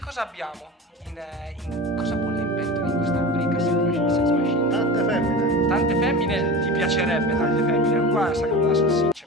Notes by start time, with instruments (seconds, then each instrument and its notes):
1.65 tuba A#1, trombone A#3, flugelhorn D5, trumpet G5
2.06 trombone A3
2.46 trombone G3
2.82 tuba A1, trombone F3, french horn C4, flugelhorn C5, trumpet F5
3.59 french horn F4
3.96 tuba A#1, trombone F3, french horn D4, flugelhorn A#4, trumpet F5
4.36 french horn C4
5.12 tuba D2, trombone G3, french horn A#3, trumpet A#5
5.50 trombone F3
5.88 trombone F3
6.25 tuba D#2, trombone G3, flugelhorn A#4, trumpet G5
6.65 trombone G3
7.04 trombone A3
7.39 tuba D2, trombone A#3, french horn F4, trumpet F5
8.15 french horn A#4
8.51 tuba D#2, trombone G3, french horn G4, trumpet D#5
8.89 french horn F4